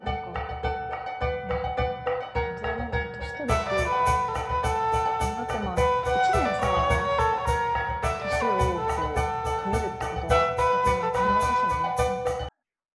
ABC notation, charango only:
X:1
M:2/4
L:1/16
Q:1/4=106
K:D
V:1 name="Charango"
[Adf]2 [Adf] [df] [Adf]2 [Adf] [df] | [Bdf]2 [Bdf] [df] [Bdf]2 [Bdf] [df] | [^Acf]2 [Acf] [cf] [Acf]2 [Acf] [cf] | [Adf]2 [Adf] [df] [Adf]2 [Adf] [df] |
[Adf]2 [Adf] [df] [Adf]2 [Adf] [df] | [Bdf]2 [Bdf] [df] [Bdf]2 [Bdf] [df] | [^Acf]2 [Acf] [cf] [Acf]2 [Acf] [cf] | [Adf]2 [Adf] [df] [Adf]2 [Adf] [df] |
[Adf]2 [Adf] [df] [Adf]2 [Adf] [df] | [Bdf]2 [Bdf] [df] [Bdf]2 [Bdf] [df] | [Bdf]2 [Bdf] [df] [Bdf]2 [Bdf] [df] |]